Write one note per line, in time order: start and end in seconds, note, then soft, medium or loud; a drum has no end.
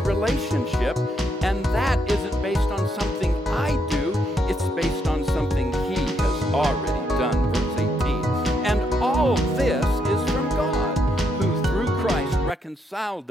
0.05 0.14 G#1 loud
0.05 0.22 D#4 medium
0.05 0.22 G#4 medium
0.05 0.22 B4 medium
0.05 closed hi-hat medium
0.05 mid tom medium
0.28 0.37 G#1 loud
0.28 0.45 D#4 medium
0.28 0.45 G#4 medium
0.28 0.45 B4 medium
0.28 snare loud
0.28 closed hi-hat medium
0.50 0.60 G#2 medium
0.50 0.67 D#4 medium
0.50 0.67 G#4 medium
0.50 0.67 B4 medium
0.50 closed hi-hat medium
0.73 0.83 B1 loud
0.73 0.90 D#4 loud
0.73 0.90 F#4 loud
0.73 0.90 B4 loud
0.73 kick loud
0.73 closed hi-hat medium
0.96 1.05 B2 loud
0.96 1.13 D#4 medium
0.96 1.13 F#4 medium
0.96 1.13 B4 medium
0.96 closed hi-hat medium
1.19 1.28 B1 loud
1.19 1.35 D#4 medium
1.19 1.35 F#4 medium
1.19 1.35 B4 medium
1.19 snare loud
1.19 closed hi-hat medium
1.41 1.51 B1 loud
1.41 1.58 D#4 medium
1.41 1.58 F#4 medium
1.41 1.58 B4 medium
1.41 kick medium
1.41 closed hi-hat medium
1.64 1.74 B1 loud
1.64 1.81 D#4 loud
1.64 1.81 F#4 loud
1.64 1.81 B4 loud
1.64 kick medium
1.64 closed hi-hat medium
1.76 mid tom medium
1.87 1.96 B1 loud
1.87 2.04 D#4 medium
1.87 2.04 F#4 medium
1.87 2.04 B4 medium
1.87 kick medium
1.87 closed hi-hat medium
1.87 mid tom medium
2.10 2.19 B1 loud
2.10 2.26 D#4 medium
2.10 2.26 F#4 medium
2.10 2.26 A#4 medium
2.10 snare loud
2.10 closed hi-hat medium
2.32 2.42 B1 medium
2.32 2.49 D#4 medium
2.32 2.49 F#4 medium
2.32 2.49 B4 medium
2.32 closed hi-hat medium
2.55 2.64 G#1 loud
2.55 2.72 D#4 loud
2.55 2.72 G#4 medium
2.55 2.72 B4 loud
2.55 kick loud
2.55 closed hi-hat medium
2.78 2.87 G#2 loud
2.78 2.95 D#4 medium
2.78 2.95 G#4 medium
2.78 2.95 C#5 medium
2.78 closed hi-hat medium
3.01 3.10 G#1 loud
3.01 3.17 D#4 medium
3.01 3.17 G#4 medium
3.01 3.17 B4 medium
3.01 snare loud
3.01 closed hi-hat medium
3.23 3.32 G#1 loud
3.23 3.40 D#4 medium
3.23 3.40 G#4 medium
3.23 3.40 B4 medium
3.23 kick medium
3.23 closed hi-hat medium
3.46 3.55 G#1 medium
3.46 3.63 D#4 loud
3.46 3.63 G#4 loud
3.46 3.63 B4 loud
3.46 closed hi-hat medium
3.58 mid tom medium
3.69 3.78 G#1 loud
3.69 3.85 D#4 medium
3.69 3.85 G#4 medium
3.69 3.85 B4 medium
3.69 closed hi-hat medium
3.69 mid tom medium
3.91 4.01 G#1 loud
3.91 4.08 D#4 medium
3.91 4.08 G#4 medium
3.91 4.08 B4 medium
3.91 snare loud
3.91 closed hi-hat medium
4.14 4.23 G#2 loud
4.14 4.31 D#4 medium
4.14 4.31 G#4 medium
4.14 4.31 B4 medium
4.14 closed hi-hat medium
4.37 4.46 F#1 medium
4.37 4.54 C#4 loud
4.37 4.54 F#4 medium
4.37 4.54 A#4 loud
4.37 kick loud
4.37 closed hi-hat medium
4.60 4.69 F#2 loud
4.60 4.77 C#4 medium
4.60 4.77 F#4 medium
4.60 4.76 A#4 medium
4.60 closed hi-hat medium
4.82 4.92 F#1 loud
4.82 4.99 C#4 medium
4.82 4.99 F#4 medium
4.82 4.99 A#4 medium
4.82 snare loud
4.82 closed hi-hat medium
5.05 5.14 F#1 loud
5.05 5.22 C#4 medium
5.05 5.22 F#4 medium
5.05 5.22 A#4 medium
5.05 kick medium
5.05 closed hi-hat medium
5.28 5.37 F#1 loud
5.28 5.45 C#4 loud
5.28 5.45 F#4 medium
5.28 5.45 A#4 loud
5.28 kick medium
5.28 closed hi-hat medium
5.40 mid tom medium
5.51 5.60 F#1 loud
5.51 5.67 C#4 medium
5.51 5.67 F#4 medium
5.51 5.67 A#4 medium
5.51 5.72 G#5 medium
5.51 kick medium
5.51 closed hi-hat medium
5.51 mid tom medium
5.73 5.83 F#1 loud
5.73 5.90 C#4 medium
5.73 5.90 F#4 medium
5.73 5.90 A#4 medium
5.73 6.16 F#5 medium
5.73 snare medium
5.73 closed hi-hat medium
5.96 6.05 F#1 loud
5.96 6.13 C#4 medium
5.96 6.13 F#4 medium
5.96 6.13 A#4 medium
5.96 snare medium
5.96 closed hi-hat medium
6.08 snare medium
6.19 6.28 G#1 loud
6.19 7.99 D#3 medium
6.19 11.60 B3 medium
6.19 6.35 D#4 loud
6.19 7.99 G#4 medium
6.19 6.35 G#4 medium
6.19 6.36 B4 loud
6.19 6.40 D#6 loud
6.19 kick loud
6.19 closed hi-hat medium
6.19 crash medium
6.41 6.51 G#2 loud
6.41 6.58 D#4 medium
6.41 6.58 G#4 medium
6.41 6.58 B4 medium
6.41 6.63 B5 medium
6.41 closed hi-hat medium
6.41 mid tom medium
6.64 6.74 G#1 loud
6.64 6.81 D#4 medium
6.64 6.81 G#4 medium
6.64 6.81 C#5 loud
6.64 6.86 G#5 medium
6.64 snare loud
6.64 closed hi-hat medium
6.87 6.96 G#1 loud
6.87 7.04 D#4 medium
6.87 7.04 G#4 medium
6.87 7.04 B4 medium
6.87 7.09 D#5 medium
6.87 closed hi-hat medium
7.10 7.19 G#1 loud
7.10 7.27 D#4 loud
7.10 7.27 G#4 loud
7.10 7.27 C#5 loud
7.10 closed hi-hat medium
7.32 7.42 G#1 loud
7.32 7.54 B3 medium
7.32 7.49 D#4 medium
7.32 7.49 G#4 medium
7.32 7.49 B4 medium
7.32 kick medium
7.32 closed hi-hat medium
7.44 mid tom medium
7.55 7.65 G#1 loud
7.55 7.77 G#3 medium
7.55 7.72 D#4 medium
7.55 7.72 G#4 medium
7.55 7.72 B4 medium
7.55 snare loud
7.55 closed hi-hat medium
7.78 7.87 G#2 medium
7.78 8.00 D#3 medium
7.78 7.95 D#4 medium
7.78 7.95 G#4 medium
7.78 7.95 B4 medium
7.78 closed hi-hat medium
8.00 8.10 B1 loud
8.00 11.61 D#3 medium
8.00 8.17 D#4 loud
8.00 8.17 F#4 loud
8.00 9.81 F#4 medium
8.00 8.17 B4 loud
8.00 8.22 D#6 loud
8.00 kick loud
8.00 closed hi-hat medium
8.23 8.33 B2 loud
8.23 8.40 D#4 medium
8.23 8.40 F#4 medium
8.23 8.40 B4 medium
8.23 8.45 B5 medium
8.23 closed hi-hat medium
8.23 mid tom medium
8.46 8.55 B1 loud
8.46 8.63 D#4 medium
8.46 8.63 F#4 medium
8.46 8.63 B4 loud
8.46 8.68 F#5 medium
8.46 snare loud
8.46 closed hi-hat medium
8.69 8.78 B1 loud
8.69 8.86 D#4 medium
8.69 8.86 F#4 medium
8.69 8.86 B4 medium
8.69 8.90 D#5 medium
8.69 kick medium
8.69 closed hi-hat medium
8.92 9.01 B1 loud
8.92 9.08 D#4 loud
8.92 9.08 F#4 loud
8.92 9.08 B4 loud
8.92 closed hi-hat medium
9.14 9.23 B1 loud
9.14 9.36 B3 medium
9.14 9.31 D#4 medium
9.14 9.31 F#4 medium
9.14 9.31 B4 medium
9.14 closed hi-hat medium
9.26 mid tom medium
9.37 9.46 B1 loud
9.37 9.59 F#3 medium
9.37 9.54 D#4 medium
9.37 9.54 F#4 medium
9.37 9.54 A#4 medium
9.37 snare loud
9.37 closed hi-hat medium
9.60 9.69 B1 loud
9.60 9.81 D#3 medium
9.60 9.76 D#4 medium
9.60 9.76 F#4 medium
9.60 9.76 B4 medium
9.60 closed hi-hat medium
9.82 9.92 G#1 loud
9.82 9.99 D#4 loud
9.82 9.99 G#4 loud
9.82 11.62 G#4 medium
9.82 9.99 B4 loud
9.82 10.04 D#6 loud
9.82 kick loud
9.82 closed hi-hat medium
10.05 10.14 G#2 loud
10.05 10.22 D#4 medium
10.05 10.22 G#4 medium
10.05 10.22 A#4 medium
10.05 10.27 B5 medium
10.05 closed hi-hat medium
10.05 mid tom medium
10.28 10.37 G#1 loud
10.28 10.44 D#4 medium
10.28 10.44 G#4 medium
10.28 10.44 B4 medium
10.28 10.50 G#5 medium
10.28 snare loud
10.28 closed hi-hat medium
10.50 10.60 G#1 loud
10.50 10.67 D#4 medium
10.50 10.67 G#4 medium
10.50 10.67 B4 medium
10.50 10.72 D#5 medium
10.50 closed hi-hat medium
10.73 10.83 G#1 medium
10.73 10.90 D#4 loud
10.73 10.90 G#4 loud
10.73 10.90 B4 loud
10.73 closed hi-hat medium
10.96 11.06 G#1 loud
10.96 11.18 B3 medium
10.96 11.13 D#4 medium
10.96 11.13 G#4 medium
10.96 11.13 B4 loud
10.96 kick medium
10.96 closed hi-hat medium
11.08 mid tom medium
11.19 11.28 G#1 loud
11.19 11.40 G#3 medium
11.19 11.35 D#4 medium
11.19 11.36 G#4 medium
11.19 11.35 B4 medium
11.19 snare loud
11.19 closed hi-hat medium
11.41 11.51 G#2 loud
11.41 11.63 D#3 medium
11.41 11.58 D#4 medium
11.41 11.58 G#4 medium
11.41 11.58 B4 medium
11.41 closed hi-hat medium
11.64 11.74 F#1 loud
11.64 12.50 C#3 medium
11.64 12.50 A#3 medium
11.64 11.81 C#4 loud
11.64 12.50 F#4 medium
11.64 11.81 F#4 loud
11.64 11.81 A#4 loud
11.64 11.86 F#6 loud
11.64 kick loud
11.64 closed hi-hat medium
11.87 11.96 F#2 loud
11.87 12.04 C#4 medium
11.87 12.04 F#4 medium
11.87 12.04 A#4 medium
11.87 12.09 C#6 medium
11.87 closed hi-hat medium
11.87 mid tom medium
12.09 12.19 F#1 loud
12.09 12.26 C#4 medium
12.09 12.26 F#4 medium
12.09 12.26 G#4 medium
12.09 12.31 A#5 medium
12.09 snare loud
12.09 closed hi-hat medium
12.32 12.42 F#1 loud
12.32 12.49 C#4 medium
12.32 12.49 F#4 medium
12.32 12.49 A#4 medium
12.32 12.50 F#5 medium
12.32 kick medium
12.32 closed hi-hat medium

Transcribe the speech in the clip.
relationship. And that isn't based on something I do, it's based on something He has already done. Verse 18. And all this is from God, who through Christ reconciled